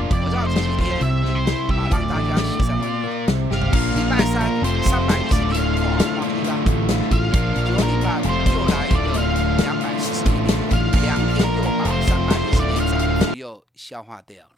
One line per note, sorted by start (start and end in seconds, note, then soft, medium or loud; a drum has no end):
0.00 0.10 A#2 medium
0.00 0.11 A#3 medium
0.00 0.11 D4 medium
0.00 0.11 F4 medium
0.00 0.11 A#4 medium
0.10 0.78 F1 medium
0.10 1.00 F2 medium
0.10 0.44 D5 medium
0.10 kick loud
0.10 closed hi-hat medium
0.33 1.02 F3 medium
0.33 1.02 A3 medium
0.46 0.78 C5 medium
0.55 1.01 A3 medium
0.55 1.02 C4 medium
0.55 snare medium
0.55 closed hi-hat soft
0.78 0.96 D1 medium
0.78 1.02 F4 medium
0.78 1.01 C5 medium
0.78 kick medium
1.00 1.53 C2 medium
1.00 1.92 C3 medium
1.00 1.37 E5 medium
1.00 closed hi-hat medium
1.23 1.92 C4 medium
1.23 1.92 C5 medium
1.23 snare soft
1.35 1.71 C5 medium
1.46 1.92 E4 medium
1.46 snare medium
1.46 closed hi-hat soft
1.69 1.86 C2 medium
1.69 1.92 G4 medium
1.69 1.92 E5 medium
1.69 kick medium
1.91 2.09 D1 medium
1.91 2.60 D2 medium
1.91 3.25 D5 medium
1.91 kick loud
1.91 closed hi-hat medium
2.15 2.50 A1 medium
2.15 2.61 A2 medium
2.15 2.61 D3 medium
2.36 2.61 D3 medium
2.36 2.60 A3 medium
2.36 snare medium
2.36 closed hi-hat medium
2.59 2.77 A#1 medium
2.59 3.28 A#2 medium
2.59 kick medium
2.82 3.29 F4 medium
2.82 closed hi-hat medium
3.04 3.27 A#3 medium
3.04 3.29 A#4 medium
3.27 3.45 C2 medium
3.27 3.72 C3 medium
3.27 snare medium
3.27 closed hi-hat medium
3.50 3.68 G1 medium
3.50 3.73 G4 medium
3.50 4.22 F5 medium
3.50 snare medium
3.61 floor tom medium
3.72 3.90 A#1 medium
3.72 4.62 A#2 medium
3.72 4.63 F3 medium
3.72 4.42 A#3 medium
3.72 4.41 D4 medium
3.72 4.41 F4 loud
3.72 4.40 A#4 medium
3.72 kick loud
3.72 crash loud
3.95 4.47 A#1 medium
3.95 closed hi-hat medium
4.19 4.41 A#4 medium
4.19 snare loud
4.19 closed hi-hat medium
4.41 4.64 A#3 medium
4.41 4.63 D4 medium
4.41 4.64 F4 medium
4.41 4.62 A#4 medium
4.41 4.64 A#4 medium
4.41 closed hi-hat medium
4.62 4.80 F1 loud
4.62 5.08 F2 medium
4.62 5.09 C3 medium
4.62 4.89 F3 medium
4.62 4.88 A3 loud
4.62 4.87 C4 loud
4.62 4.86 F4 medium
4.62 5.06 C5 medium
4.62 closed hi-hat medium
4.85 5.20 F1 medium
4.85 5.09 A3 medium
4.85 5.10 C4 medium
4.85 5.11 F4 medium
4.85 kick medium
4.85 closed hi-hat medium
4.90 5.09 F3 medium
5.09 5.33 F3 medium
5.09 5.31 A3 medium
5.09 5.31 C4 medium
5.09 5.32 F4 medium
5.09 5.30 C5 medium
5.09 snare loud
5.09 closed hi-hat medium
5.30 6.00 D1 medium
5.30 6.20 D2 medium
5.30 6.20 A2 medium
5.30 5.54 D3 medium
5.30 5.54 A3 medium
5.30 5.56 F4 medium
5.30 5.52 D5 medium
5.30 kick loud
5.30 closed hi-hat medium
5.34 5.53 D2 medium
5.34 5.53 A2 medium
5.52 6.41 D2 medium
5.52 6.42 A2 loud
5.52 6.22 D3 medium
5.52 6.21 A3 loud
5.52 6.17 F5 medium
5.52 closed hi-hat loud
5.56 6.21 F4 loud
5.77 closed hi-hat medium
5.99 snare loud
5.99 closed hi-hat loud
6.21 7.11 D2 medium
6.21 7.11 A2 medium
6.21 6.43 D3 medium
6.21 6.43 A3 medium
6.21 6.45 F4 medium
6.21 closed hi-hat medium
6.43 6.89 D2 medium
6.43 6.88 A2 medium
6.43 6.67 D3 loud
6.43 6.66 A3 medium
6.43 6.66 F4 medium
6.43 closed hi-hat medium
6.66 7.00 A1 loud
6.66 6.89 D3 medium
6.66 6.89 A3 medium
6.66 6.90 F4 medium
6.66 kick medium
6.66 closed hi-hat medium
6.88 7.33 A2 medium
6.88 7.12 D3 medium
6.88 7.11 A3 medium
6.88 7.11 F4 medium
6.88 snare loud
6.88 closed hi-hat medium
7.01 snare soft
7.11 7.28 A1 medium
7.11 7.34 D3 medium
7.11 7.34 A3 medium
7.11 7.35 F4 medium
7.11 7.76 F5 loud
7.11 kick medium
7.11 closed hi-hat medium
7.33 7.51 A#1 medium
7.33 8.23 A#2 medium
7.33 8.23 F3 loud
7.33 8.02 A#3 medium
7.33 8.01 D4 medium
7.33 8.02 F4 medium
7.33 8.00 A#4 loud
7.33 kick loud
7.33 closed hi-hat loud
7.56 8.08 A#1 medium
7.56 closed hi-hat medium
7.78 snare loud
7.78 closed hi-hat medium
7.82 8.03 A#4 medium
8.01 8.24 A#3 medium
8.01 8.23 D4 medium
8.01 8.25 F4 medium
8.01 8.23 A#4 medium
8.01 8.10 A#4 medium
8.01 closed hi-hat medium
8.23 8.46 F1 loud
8.23 8.69 F2 medium
8.23 8.69 C3 medium
8.23 8.48 F3 loud
8.23 8.47 A3 medium
8.23 8.46 C4 medium
8.23 8.46 F4 loud
8.23 closed hi-hat medium
8.29 8.70 C5 loud
8.46 8.81 E1 medium
8.46 8.69 F3 medium
8.46 8.69 A3 medium
8.46 8.70 C4 medium
8.46 8.71 F4 medium
8.46 kick medium
8.46 closed hi-hat medium
8.68 8.92 F3 medium
8.68 8.91 A3 medium
8.68 8.92 C4 medium
8.68 8.91 F4 medium
8.68 8.94 C5 medium
8.68 snare loud
8.68 closed hi-hat medium
8.80 snare soft
8.90 9.60 D1 medium
8.90 9.12 D2 medium
8.90 9.13 A2 medium
8.90 9.13 D3 medium
8.90 9.13 A3 medium
8.90 9.15 F4 medium
8.90 kick loud
8.90 closed hi-hat medium
8.96 9.15 D5 medium
9.13 10.03 D2 medium
9.13 10.04 A2 medium
9.13 9.82 D3 loud
9.13 9.81 A3 medium
9.13 9.80 F4 medium
9.13 closed hi-hat loud
9.18 9.80 F5 medium
9.36 closed hi-hat medium
9.58 snare medium
9.58 closed hi-hat medium
9.81 10.72 D2 medium
9.81 10.72 A2 medium
9.81 10.04 D3 medium
9.81 10.05 A3 medium
9.81 10.06 F4 medium
9.81 closed hi-hat medium
10.03 10.50 D2 medium
10.03 10.48 A2 medium
10.03 10.28 D3 medium
10.03 10.27 A3 medium
10.03 closed hi-hat loud
10.07 10.26 F4 medium
10.25 10.61 A1 loud
10.25 10.49 D3 medium
10.25 10.49 A3 medium
10.25 10.51 F4 medium
10.25 kick medium
10.25 closed hi-hat medium
10.48 10.94 A2 medium
10.48 10.73 D3 medium
10.48 10.71 A3 medium
10.48 10.71 F4 medium
10.48 snare loud
10.48 closed hi-hat loud
10.60 snare soft
10.71 10.89 A1 medium
10.71 10.94 D3 medium
10.71 10.94 A3 medium
10.71 10.95 F4 medium
10.71 11.43 F5 loud
10.71 kick medium
10.71 closed hi-hat medium
10.93 11.11 A#1 medium
10.93 11.84 A#2 medium
10.93 11.84 F3 medium
10.93 11.62 A#3 medium
10.93 11.62 D4 medium
10.93 11.62 F4 medium
10.93 11.60 A#4 medium
10.93 kick loud
10.93 crash loud
11.16 11.69 A#1 medium
11.16 closed hi-hat medium
11.39 snare loud
11.39 closed hi-hat medium
11.44 11.65 A#4 medium
11.62 11.85 A#3 medium
11.62 11.84 D4 medium
11.62 11.86 F4 medium
11.62 11.84 A#4 medium
11.62 closed hi-hat medium
11.66 11.86 A#4 medium
11.84 12.03 F1 loud
11.84 12.30 F2 medium
11.84 12.30 C3 medium
11.84 12.10 F3 medium
11.84 12.08 A3 loud
11.84 12.08 C4 medium
11.84 12.07 F4 loud
11.84 closed hi-hat medium
11.91 12.35 C5 loud
12.08 12.42 F1 medium
12.08 12.31 F3 medium
12.08 12.30 A3 medium
12.08 12.31 C4 medium
12.08 12.33 F4 medium
12.08 kick medium
12.08 closed hi-hat medium
12.30 12.53 F3 medium
12.30 12.52 A3 medium
12.30 12.53 C4 medium
12.30 12.52 F4 medium
12.30 snare loud
12.30 closed hi-hat medium
12.37 12.55 C5 medium
12.43 snare soft
12.53 13.22 D1 medium
12.53 12.74 D2 medium
12.53 12.75 A2 medium
12.53 12.75 D3 medium
12.53 12.75 A3 medium
12.53 12.77 F4 medium
12.53 kick loud
12.53 closed hi-hat medium
12.60 12.80 D5 medium
12.75 13.34 D2 medium
12.75 13.34 A2 medium
12.75 13.34 D3 medium
12.75 13.34 A3 loud
12.75 13.34 F4 loud
12.75 closed hi-hat loud
12.80 13.34 F5 medium
12.99 closed hi-hat medium
13.21 snare loud
13.21 closed hi-hat medium